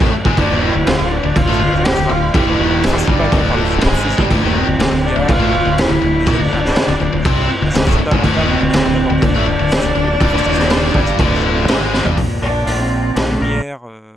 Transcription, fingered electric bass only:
0.01 0.11 A1 loud
0.12 muted fingered electric bass stroke soft
0.25 0.37 G#1 loud
0.37 0.49 D1 loud
0.49 0.72 D#1 loud
0.74 0.86 D1 medium
0.86 0.98 D1 medium
0.99 1.22 D1 medium
1.24 1.35 D1 medium
1.36 1.47 D1 medium
1.48 1.59 A1 loud
1.60 1.72 D1 medium
1.73 1.95 D1 medium
1.98 2.09 D1 medium
2.10 2.33 D1 medium
2.34 2.45 G1 loud
2.47 2.58 D1 medium
2.59 3.04 D#1 loud
3.07 3.30 G1 loud
3.32 3.78 D1 loud
3.81 4.15 G#1 loud
4.18 4.29 G1 loud
4.30 4.42 D1 medium
4.43 4.65 D#1 medium
4.66 4.78 D1 medium
4.78 4.90 D1 medium
4.91 5.14 D1 medium
5.16 5.27 D1 medium
5.29 5.39 D1 medium
5.39 5.51 A1 medium
5.52 5.64 D1 medium
5.65 5.88 D1 medium
5.89 6.01 D1 medium
6.02 6.25 D1 medium
6.27 6.38 A#1 loud
6.38 6.50 D1 medium
6.51 6.74 D1 medium
6.87 6.99 D1 medium
7.00 7.12 D1 medium
7.12 7.24 D1 medium
7.25 7.48 C2 medium
7.50 muted fingered electric bass stroke soft
7.61 7.73 D1 medium
7.74 7.85 D1 medium
7.87 7.98 A1 loud
7.99 muted fingered electric bass stroke soft
8.12 8.23 G#1 loud
8.24 8.35 D1 medium
8.36 8.59 D#1 loud
8.61 8.72 D1 medium
8.73 8.84 D1 medium
8.86 9.08 D1 medium
9.09 9.21 D1 medium
9.22 9.33 D1 medium
9.35 9.46 A1 loud
9.47 9.58 D1 medium
9.59 9.82 D1 medium
9.83 9.95 D1 medium
9.96 10.19 D1 medium
10.21 10.32 G1 medium
10.32 10.44 D1 loud
10.45 10.91 D#1 medium
10.94 11.17 G1 medium
11.19 11.65 D1 loud
11.68 12.03 G#1 loud
12.05 12.16 G1 medium
12.17 12.39 A#1 medium
12.42 12.63 A#1 medium
12.67 13.10 A#1 medium
13.16 13.38 A#1 medium
13.41 13.63 A#1 medium

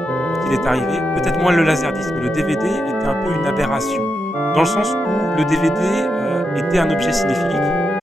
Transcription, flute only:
0.07 0.80 C6 medium
0.78 1.87 G5 medium
2.58 3.28 A5 medium
3.26 3.64 B5 medium
3.62 4.35 C#6 medium
4.33 5.06 D6 medium
5.05 6.09 A5 medium
6.79 7.47 F5 medium
7.52 7.89 G5 medium
7.88 8.00 G#5 medium

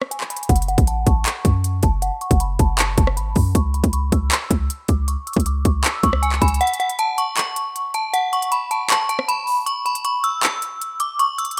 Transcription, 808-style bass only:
0.49 0.77 F#1 loud
0.78 1.05 A1 loud
1.07 1.25 A1 loud
1.45 1.82 F#2 loud
1.83 2.11 F#1 loud
2.31 2.58 F#1 loud
2.59 2.96 F#1 loud
2.98 3.18 F#1 loud
3.17 3.35 G#1 loud
3.36 3.54 F#2 loud
3.55 3.83 C#2 loud
3.84 4.11 C#2 loud
4.12 4.31 C#2 loud
4.51 4.69 C#2 loud
4.89 5.16 C#2 loud
5.36 5.64 C#2 loud
5.65 5.84 C#2 loud
6.03 6.40 C#2 loud
6.42 6.60 C#2 loud

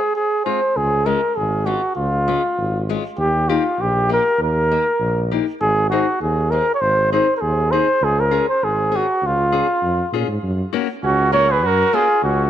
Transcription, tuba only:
0.76 1.16 C#2 medium
1.36 1.76 G#1 medium
1.97 2.36 C#2 medium
2.58 2.97 G#1 medium
3.18 3.57 D#2 medium
3.79 4.18 A#1 medium
4.38 4.78 D#2 medium
5.00 5.39 A#1 medium
5.61 6.00 G#1 medium
6.21 6.60 D#2 medium
6.81 7.20 G#1 medium
7.41 7.81 D#2 medium
8.01 8.41 C#2 medium
8.62 9.01 G#1 medium
9.22 9.61 C#2 medium
9.82 10.02 F2 medium
10.12 10.26 A#2 medium
10.28 10.41 G#2 medium
10.43 10.63 F#2 medium
11.03 11.65 C#2 medium
11.64 11.83 F#2 medium
12.23 12.49 C#2 loud

